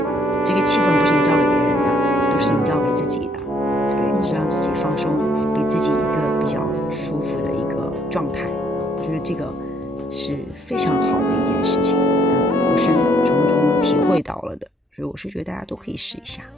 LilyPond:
<<
  \new Staff \with { instrumentName = "Flugelhorn" } { \time 4/4 \key fis \minor \tempo 4 = 69 b'2. b'8 r8 | b'4 b'4 a'4 b'4 | cis''4 cis''2~ cis''8 r8 | fis'8 gis'8 a'4 cis''8 b'4 a'16 fis'16 | }
  \new Staff \with { instrumentName = "French horn section" } { \time 4/4 \key fis \minor g'2. g'4 | eis'4 eis'4 fis'2 | gis'4 gis'2~ gis'8 r8 | cis'2 b4 d'4 | }
  \new Staff \with { instrumentName = "Euphonium" } { \time 4/4 \key fis \minor d'2. d'8 r8 | cis'4 cis'4 fis'2 | cis'4 cis'2~ cis'8 r8 | r2 e'4 d'4 | }
  \new Staff \with { instrumentName = "Trombone" } { \clef bass \time 4/4 \key fis \minor d'2 cis'4 b8 r8 | gis4 eis4 a4. e8 | e4 eis2 r4 | a4 fis8 e8 fis2 | }
  \new Staff \with { instrumentName = "Tuba" } { \clef bass \time 4/4 \key fis \minor b,,2.~ b,,8 r8 | cis,2 d,2 | cis,2.~ cis,8 r8 | fis,,1 | }
>>